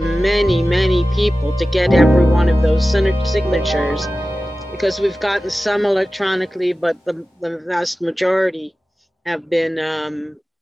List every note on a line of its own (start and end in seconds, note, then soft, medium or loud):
0.00 0.42 G1 medium
0.00 1.91 D#3 soft
0.00 1.88 G3 soft
0.00 1.91 A#3 soft
0.00 1.93 C4 soft
0.00 1.93 D4 soft
0.00 1.87 A#4 medium
0.00 1.87 C5 medium
0.00 1.87 D5 medium
0.00 1.87 C6 medium
0.46 1.87 B1 medium
1.86 6.37 C3 medium
1.86 6.40 G3 medium
1.86 6.37 C5 medium
1.91 6.39 C2 medium
1.91 6.43 A#3 medium
1.91 6.38 A#4 medium
1.91 6.37 D#5 medium
1.96 6.46 C4 medium
1.96 6.49 D#4 medium
3.45 7.91 G4 soft
3.52 7.99 C5 soft
3.61 8.07 D#5 soft
3.69 8.16 G5 soft
3.79 8.25 C6 soft
3.90 8.36 D#6 soft
4.02 8.48 G6 soft